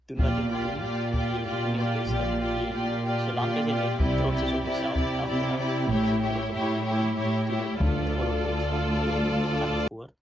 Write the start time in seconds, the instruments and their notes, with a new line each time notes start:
0.18 double bass section A#1, cello section A#2, viola section F4, violin section G4 D5, taiko
0.50 viola section F4, violin section G4 D5
0.80 cello section A#2, viola section F4, violin section G4 D5
1.12 viola section F4, violin section G4 D5, taiko
1.43 cello section A#2, viola section F4, violin section G4 D5
1.76 viola section F4, violin section G4 D5
2.08 double bass section A#1, cello section A#2, viola section F4, violin section G4 D5
2.40 viola section F4, violin section G4 D5
2.71 cello section A#2, viola section F4, violin section G4 D5
3.03 viola section F4, violin section G4 D5
3.35 cello section A#2, viola section F4, violin section G4 D5
3.67 viola section F4, violin section G4 D5
3.99 double bass section C2, cello section C3, viola section E4, violin section G4 D5, taiko
4.30 viola section E4, violin section G4 D5
4.63 cello section C3, viola section E4, violin section G4 D5
4.94 viola section E4, violin section G4 D5, taiko
5.26 cello section C3, viola section E4, violin section G4 D5
5.58 viola section E4, violin section G4 D5
5.89 double bass section A1, cello section A2, viola section E4, violin section G4 C#5
6.21 viola section E4, violin section G4 C#5
6.53 cello section A2, viola section E4, violin section G4 C#5
6.84 viola section E4, violin section G4 C#5
7.16 cello section A2, viola section E4, violin section G4 C#5
7.47 viola section E4, violin section G4 C#5
7.80 cello section D2, double bass section D2, timpani D3, viola section F4, violin section A4 D5, taiko